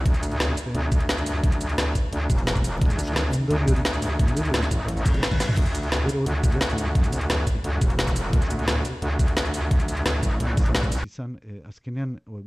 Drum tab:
CC |----------------|----------------|----------------|----------------|
HH |xxxxx-x-x-xxx-o-|xxxxx-x-x-xxx-o-|xxxxx-x-x-xxx-o-|xxxxx-x-x-xxx-o-|
SH |-xx---x---x--xx-|-xx---x---x--xx-|-xx---x---x--xx-|-xx--xx--xx--xx-|
SD |----o-------o---|----o-------o---|----o-------o---|----oo------o-o-|
T1 |----------------|----------------|----------------|-------------o--|
T2 |----------------|----------------|----------------|---------------o|
BD |o---------o-----|o-----o---o--o--|o---------o-----|o-----o---o--o--|

CC |x---------------|----------------|----------------|----------------|
HH |xxxxx-x-x-xxx-o-|xxxxx-x-x-xxx-o-|xxxxx-x-x-xxx-o-|xxxxx-x-x-xxx-o-|
SH |-xx---x---x--xx-|-xx---x---x--xx-|-xx---x---x--xx-|-xx---x---x--xx-|
SD |----o-------o---|----o-------o---|----o-------o---|----o-------o---|
T1 |----------------|----------------|----------------|----------------|
T2 |----------------|----------------|----------------|----------------|
BD |o---------o-----|o-----o---o--o--|o---------o-----|o-----o---o--o--|